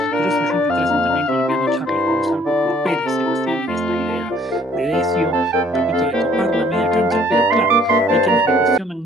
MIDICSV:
0, 0, Header, 1, 6, 480
1, 0, Start_track
1, 0, Key_signature, -1, "major"
1, 0, Tempo, 390117
1, 141, Time_signature, 6, 3, 24, 8
1, 3023, Tempo, 409277
1, 6863, Tempo, 391901
1, 10595, End_track
2, 0, Start_track
2, 0, Title_t, "Clarinet"
2, 0, Program_c, 0, 71
2, 0, Note_on_c, 0, 62, 48
2, 139, Note_off_c, 0, 62, 0
2, 146, Note_on_c, 0, 62, 60
2, 853, Note_on_c, 0, 60, 52
2, 871, Note_off_c, 0, 62, 0
2, 1092, Note_off_c, 0, 60, 0
2, 1097, Note_on_c, 0, 58, 49
2, 1333, Note_on_c, 0, 62, 53
2, 1352, Note_off_c, 0, 58, 0
2, 1569, Note_off_c, 0, 62, 0
2, 1577, Note_on_c, 0, 60, 53
2, 2285, Note_off_c, 0, 60, 0
2, 2303, Note_on_c, 0, 64, 65
2, 3373, Note_off_c, 0, 64, 0
2, 3727, Note_on_c, 0, 60, 56
2, 4454, Note_on_c, 0, 57, 46
2, 4472, Note_off_c, 0, 60, 0
2, 5183, Note_off_c, 0, 57, 0
2, 5190, Note_on_c, 0, 74, 58
2, 5416, Note_off_c, 0, 74, 0
2, 5439, Note_on_c, 0, 77, 52
2, 5548, Note_off_c, 0, 77, 0
2, 5679, Note_on_c, 0, 76, 59
2, 5922, Note_on_c, 0, 77, 61
2, 5940, Note_off_c, 0, 76, 0
2, 6385, Note_off_c, 0, 77, 0
2, 6392, Note_on_c, 0, 81, 78
2, 6621, Note_off_c, 0, 81, 0
2, 6628, Note_on_c, 0, 79, 69
2, 6734, Note_off_c, 0, 79, 0
2, 6862, Note_on_c, 0, 76, 67
2, 7106, Note_on_c, 0, 77, 67
2, 7125, Note_off_c, 0, 76, 0
2, 7338, Note_off_c, 0, 77, 0
2, 7345, Note_on_c, 0, 72, 68
2, 8080, Note_on_c, 0, 77, 70
2, 8098, Note_off_c, 0, 72, 0
2, 8561, Note_on_c, 0, 81, 82
2, 8579, Note_off_c, 0, 77, 0
2, 8805, Note_on_c, 0, 82, 83
2, 8823, Note_off_c, 0, 81, 0
2, 9041, Note_on_c, 0, 84, 85
2, 9060, Note_off_c, 0, 82, 0
2, 9271, Note_off_c, 0, 84, 0
2, 9278, Note_on_c, 0, 86, 92
2, 9383, Note_off_c, 0, 86, 0
2, 9513, Note_on_c, 0, 84, 80
2, 9619, Note_off_c, 0, 84, 0
2, 9744, Note_on_c, 0, 81, 80
2, 9975, Note_off_c, 0, 81, 0
2, 9982, Note_on_c, 0, 82, 90
2, 10212, Note_off_c, 0, 82, 0
2, 10220, Note_on_c, 0, 78, 87
2, 10595, Note_off_c, 0, 78, 0
2, 10595, End_track
3, 0, Start_track
3, 0, Title_t, "Flute"
3, 0, Program_c, 1, 73
3, 387, Note_on_c, 1, 82, 42
3, 461, Note_off_c, 1, 82, 0
3, 631, Note_on_c, 1, 82, 43
3, 705, Note_off_c, 1, 82, 0
3, 1102, Note_on_c, 1, 82, 47
3, 1176, Note_off_c, 1, 82, 0
3, 1343, Note_on_c, 1, 82, 45
3, 1417, Note_off_c, 1, 82, 0
3, 1826, Note_on_c, 1, 82, 45
3, 1900, Note_off_c, 1, 82, 0
3, 2065, Note_on_c, 1, 82, 44
3, 2139, Note_off_c, 1, 82, 0
3, 2547, Note_on_c, 1, 82, 49
3, 2621, Note_off_c, 1, 82, 0
3, 2787, Note_on_c, 1, 82, 45
3, 2861, Note_off_c, 1, 82, 0
3, 3257, Note_on_c, 1, 81, 44
3, 3327, Note_off_c, 1, 81, 0
3, 3492, Note_on_c, 1, 81, 44
3, 3563, Note_off_c, 1, 81, 0
3, 3966, Note_on_c, 1, 82, 47
3, 4037, Note_off_c, 1, 82, 0
3, 4206, Note_on_c, 1, 82, 42
3, 4276, Note_off_c, 1, 82, 0
3, 4696, Note_on_c, 1, 81, 39
3, 4766, Note_off_c, 1, 81, 0
3, 4935, Note_on_c, 1, 81, 32
3, 5005, Note_off_c, 1, 81, 0
3, 5176, Note_on_c, 1, 65, 55
3, 5246, Note_off_c, 1, 65, 0
3, 5425, Note_on_c, 1, 69, 51
3, 5495, Note_off_c, 1, 69, 0
3, 5671, Note_on_c, 1, 67, 47
3, 5742, Note_off_c, 1, 67, 0
3, 5922, Note_on_c, 1, 69, 56
3, 6384, Note_off_c, 1, 69, 0
3, 6399, Note_on_c, 1, 72, 47
3, 6470, Note_off_c, 1, 72, 0
3, 6633, Note_on_c, 1, 70, 68
3, 6704, Note_off_c, 1, 70, 0
3, 6867, Note_on_c, 1, 67, 52
3, 6940, Note_off_c, 1, 67, 0
3, 7112, Note_on_c, 1, 69, 60
3, 7338, Note_off_c, 1, 69, 0
3, 7346, Note_on_c, 1, 64, 60
3, 8079, Note_on_c, 1, 69, 69
3, 8097, Note_off_c, 1, 64, 0
3, 8552, Note_off_c, 1, 69, 0
3, 8560, Note_on_c, 1, 72, 61
3, 8633, Note_off_c, 1, 72, 0
3, 8797, Note_on_c, 1, 74, 80
3, 9032, Note_off_c, 1, 74, 0
3, 9040, Note_on_c, 1, 76, 69
3, 9281, Note_on_c, 1, 77, 70
3, 9299, Note_off_c, 1, 76, 0
3, 9514, Note_on_c, 1, 76, 87
3, 9532, Note_off_c, 1, 77, 0
3, 9748, Note_off_c, 1, 76, 0
3, 9754, Note_on_c, 1, 72, 76
3, 9984, Note_on_c, 1, 74, 77
3, 10003, Note_off_c, 1, 72, 0
3, 10231, Note_on_c, 1, 69, 78
3, 10249, Note_off_c, 1, 74, 0
3, 10595, Note_off_c, 1, 69, 0
3, 10595, End_track
4, 0, Start_track
4, 0, Title_t, "Oboe"
4, 0, Program_c, 2, 68
4, 0, Note_on_c, 2, 69, 63
4, 147, Note_on_c, 2, 70, 67
4, 165, Note_off_c, 2, 69, 0
4, 617, Note_on_c, 2, 74, 75
4, 635, Note_off_c, 2, 70, 0
4, 861, Note_on_c, 2, 77, 76
4, 879, Note_off_c, 2, 74, 0
4, 1579, Note_on_c, 2, 76, 85
4, 1597, Note_off_c, 2, 77, 0
4, 1818, Note_off_c, 2, 76, 0
4, 1826, Note_on_c, 2, 72, 70
4, 2045, Note_off_c, 2, 72, 0
4, 2052, Note_on_c, 2, 74, 74
4, 2162, Note_off_c, 2, 74, 0
4, 2295, Note_on_c, 2, 72, 67
4, 2770, Note_off_c, 2, 72, 0
4, 3024, Note_on_c, 2, 74, 72
4, 3496, Note_on_c, 2, 70, 74
4, 3513, Note_off_c, 2, 74, 0
4, 3734, Note_on_c, 2, 69, 64
4, 3752, Note_off_c, 2, 70, 0
4, 4196, Note_off_c, 2, 69, 0
4, 4203, Note_on_c, 2, 67, 59
4, 4441, Note_off_c, 2, 67, 0
4, 4448, Note_on_c, 2, 65, 57
4, 5171, Note_off_c, 2, 65, 0
4, 5921, Note_on_c, 2, 69, 51
4, 6028, Note_off_c, 2, 69, 0
4, 6164, Note_on_c, 2, 69, 45
4, 6269, Note_off_c, 2, 69, 0
4, 6398, Note_on_c, 2, 69, 42
4, 6503, Note_off_c, 2, 69, 0
4, 6636, Note_on_c, 2, 69, 49
4, 6740, Note_off_c, 2, 69, 0
4, 6872, Note_on_c, 2, 69, 41
4, 6979, Note_off_c, 2, 69, 0
4, 7106, Note_on_c, 2, 69, 50
4, 7215, Note_off_c, 2, 69, 0
4, 7354, Note_on_c, 2, 67, 50
4, 7461, Note_off_c, 2, 67, 0
4, 7587, Note_on_c, 2, 67, 45
4, 7697, Note_off_c, 2, 67, 0
4, 7829, Note_on_c, 2, 67, 47
4, 7939, Note_off_c, 2, 67, 0
4, 8073, Note_on_c, 2, 65, 51
4, 8182, Note_off_c, 2, 65, 0
4, 8304, Note_on_c, 2, 65, 52
4, 8415, Note_off_c, 2, 65, 0
4, 8549, Note_on_c, 2, 65, 51
4, 8659, Note_off_c, 2, 65, 0
4, 8791, Note_on_c, 2, 62, 54
4, 8900, Note_off_c, 2, 62, 0
4, 9025, Note_on_c, 2, 62, 47
4, 9134, Note_off_c, 2, 62, 0
4, 9267, Note_on_c, 2, 62, 53
4, 9375, Note_off_c, 2, 62, 0
4, 9507, Note_on_c, 2, 62, 58
4, 9614, Note_off_c, 2, 62, 0
4, 9748, Note_on_c, 2, 62, 55
4, 9855, Note_off_c, 2, 62, 0
4, 9985, Note_on_c, 2, 62, 61
4, 10093, Note_off_c, 2, 62, 0
4, 10233, Note_on_c, 2, 62, 59
4, 10339, Note_off_c, 2, 62, 0
4, 10467, Note_on_c, 2, 62, 56
4, 10573, Note_off_c, 2, 62, 0
4, 10595, End_track
5, 0, Start_track
5, 0, Title_t, "French horn"
5, 0, Program_c, 3, 60
5, 384, Note_on_c, 3, 62, 44
5, 467, Note_off_c, 3, 62, 0
5, 622, Note_on_c, 3, 62, 48
5, 706, Note_off_c, 3, 62, 0
5, 1099, Note_on_c, 3, 62, 49
5, 1185, Note_off_c, 3, 62, 0
5, 1341, Note_on_c, 3, 62, 44
5, 1427, Note_off_c, 3, 62, 0
5, 1818, Note_on_c, 3, 64, 48
5, 1905, Note_off_c, 3, 64, 0
5, 2058, Note_on_c, 3, 64, 47
5, 2145, Note_off_c, 3, 64, 0
5, 2546, Note_on_c, 3, 64, 47
5, 2631, Note_off_c, 3, 64, 0
5, 2787, Note_on_c, 3, 64, 46
5, 2873, Note_off_c, 3, 64, 0
5, 3257, Note_on_c, 3, 65, 48
5, 3341, Note_off_c, 3, 65, 0
5, 3488, Note_on_c, 3, 65, 50
5, 3574, Note_off_c, 3, 65, 0
5, 3963, Note_on_c, 3, 64, 45
5, 4051, Note_off_c, 3, 64, 0
5, 4202, Note_on_c, 3, 64, 39
5, 4291, Note_off_c, 3, 64, 0
5, 4698, Note_on_c, 3, 65, 40
5, 4787, Note_off_c, 3, 65, 0
5, 4947, Note_on_c, 3, 65, 43
5, 5034, Note_off_c, 3, 65, 0
5, 5436, Note_on_c, 3, 65, 41
5, 5523, Note_off_c, 3, 65, 0
5, 5684, Note_on_c, 3, 65, 37
5, 5771, Note_off_c, 3, 65, 0
5, 5924, Note_on_c, 3, 60, 46
5, 6030, Note_off_c, 3, 60, 0
5, 6164, Note_on_c, 3, 60, 44
5, 6268, Note_off_c, 3, 60, 0
5, 6400, Note_on_c, 3, 60, 47
5, 6504, Note_off_c, 3, 60, 0
5, 6631, Note_on_c, 3, 60, 50
5, 6736, Note_off_c, 3, 60, 0
5, 6868, Note_on_c, 3, 60, 46
5, 6976, Note_off_c, 3, 60, 0
5, 7110, Note_on_c, 3, 60, 43
5, 7218, Note_off_c, 3, 60, 0
5, 7360, Note_on_c, 3, 58, 48
5, 7466, Note_off_c, 3, 58, 0
5, 7601, Note_on_c, 3, 58, 47
5, 7707, Note_off_c, 3, 58, 0
5, 7843, Note_on_c, 3, 58, 47
5, 7950, Note_off_c, 3, 58, 0
5, 8086, Note_on_c, 3, 57, 46
5, 8192, Note_off_c, 3, 57, 0
5, 8327, Note_on_c, 3, 57, 51
5, 8433, Note_off_c, 3, 57, 0
5, 8568, Note_on_c, 3, 57, 47
5, 8674, Note_off_c, 3, 57, 0
5, 8804, Note_on_c, 3, 58, 52
5, 8910, Note_off_c, 3, 58, 0
5, 9048, Note_on_c, 3, 58, 56
5, 9152, Note_off_c, 3, 58, 0
5, 9282, Note_on_c, 3, 58, 58
5, 9386, Note_off_c, 3, 58, 0
5, 9517, Note_on_c, 3, 58, 58
5, 9622, Note_off_c, 3, 58, 0
5, 9755, Note_on_c, 3, 58, 56
5, 9861, Note_off_c, 3, 58, 0
5, 9995, Note_on_c, 3, 58, 59
5, 10101, Note_off_c, 3, 58, 0
5, 10231, Note_on_c, 3, 60, 60
5, 10337, Note_off_c, 3, 60, 0
5, 10470, Note_on_c, 3, 60, 58
5, 10575, Note_off_c, 3, 60, 0
5, 10595, End_track
6, 0, Start_track
6, 0, Title_t, "Bassoon"
6, 0, Program_c, 4, 70
6, 148, Note_on_c, 4, 46, 55
6, 734, Note_off_c, 4, 46, 0
6, 854, Note_on_c, 4, 41, 59
6, 1456, Note_off_c, 4, 41, 0
6, 1580, Note_on_c, 4, 48, 66
6, 2180, Note_off_c, 4, 48, 0
6, 2299, Note_on_c, 4, 43, 57
6, 2902, Note_off_c, 4, 43, 0
6, 3025, Note_on_c, 4, 50, 68
6, 3610, Note_off_c, 4, 50, 0
6, 3728, Note_on_c, 4, 48, 54
6, 4331, Note_off_c, 4, 48, 0
6, 4454, Note_on_c, 4, 41, 52
6, 5067, Note_off_c, 4, 41, 0
6, 5184, Note_on_c, 4, 36, 48
6, 5799, Note_off_c, 4, 36, 0
6, 5916, Note_on_c, 4, 41, 59
6, 6542, Note_off_c, 4, 41, 0
6, 6632, Note_on_c, 4, 41, 58
6, 7263, Note_off_c, 4, 41, 0
6, 7351, Note_on_c, 4, 40, 61
6, 7991, Note_off_c, 4, 40, 0
6, 8077, Note_on_c, 4, 41, 60
6, 8714, Note_off_c, 4, 41, 0
6, 8799, Note_on_c, 4, 43, 68
6, 9426, Note_off_c, 4, 43, 0
6, 9506, Note_on_c, 4, 43, 80
6, 10139, Note_off_c, 4, 43, 0
6, 10224, Note_on_c, 4, 42, 76
6, 10595, Note_off_c, 4, 42, 0
6, 10595, End_track
0, 0, End_of_file